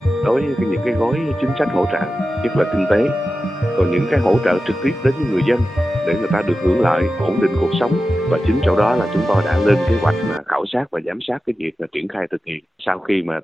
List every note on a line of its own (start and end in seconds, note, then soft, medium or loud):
0.00 7.29 D3 medium
0.00 5.77 G3 medium
0.00 1.39 A#3 medium
0.00 5.76 A5 medium
0.05 0.18 G2 medium
0.05 0.78 A#4 loud
0.23 0.40 D3 medium
0.41 0.53 G3 medium
0.58 0.71 G3 loud
0.76 0.93 A#2 medium
0.76 1.50 D5 loud
0.94 1.02 G2 medium
1.12 1.29 D3 loud
1.18 6.72 C5 medium
1.30 1.43 G2 medium
1.48 1.60 C3 medium
1.48 2.21 F5 loud
1.66 1.73 A#3 medium
1.83 1.96 G2 medium
2.01 2.18 G3 medium
2.19 2.36 G3 medium
2.19 2.90 D#5 loud
2.37 2.45 G2 medium
2.55 2.72 D3 loud
2.73 2.86 G2 medium
2.90 3.03 G2 medium
2.90 3.64 D5 loud
3.08 3.25 D3 medium
3.26 3.39 G3 medium
3.44 3.57 G3 loud
3.62 3.79 A#2 medium
3.62 5.41 A#4 medium
3.80 3.88 G2 medium
3.98 4.15 D3 medium
4.16 4.28 G2 medium
4.34 4.46 C3 medium
4.52 4.59 A#3 medium
4.69 4.82 G3 medium
4.87 4.95 G3 medium
5.05 5.22 C3 medium
5.23 5.35 D3 medium
5.41 5.53 D3 loud
5.59 5.76 G2 medium
5.76 5.89 F2 medium
5.76 10.37 F3 medium
5.76 6.50 D5 loud
5.95 6.11 C3 medium
5.95 10.37 C4 medium
6.13 6.25 F3 medium
6.30 6.43 F3 loud
6.48 6.65 A2 medium
6.48 7.21 C5 loud
6.54 10.37 A5 medium
6.66 6.73 F2 medium
6.77 10.37 G4 medium
6.83 7.01 C3 medium
7.01 7.14 F2 medium
7.19 7.32 A2 medium
7.19 7.93 G4 loud
7.37 7.45 A3 medium
7.55 7.68 F2 medium
7.73 7.90 F3 medium
7.91 8.08 F3 medium
7.91 8.62 A4 loud
8.09 8.16 F2 medium
8.27 8.44 C3 loud
8.45 8.57 F2 medium
8.63 8.75 F2 medium
8.63 9.36 D5 loud
8.80 8.97 C3 medium
8.98 9.11 F3 medium
9.16 9.28 F3 loud
9.34 9.51 A2 medium
9.34 10.07 C5 loud
9.52 9.59 F2 medium
9.69 9.86 C3 medium
9.87 10.00 F2 medium
10.05 10.18 A2 medium
10.05 10.37 A4 loud
10.23 10.30 A3 medium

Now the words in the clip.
Đối với những cái gói chính sách hỗ trợ nhất là kinh tế còn những cái hỗ trợ trực tiếp đến với người dân để người ta được hưởng lợi ổn định cuộc sống và chính chỗ đó là chúng tôi đã lên kế hoạch khảo sát và giám sát cái việc là triển khai thực hiện sau khi mà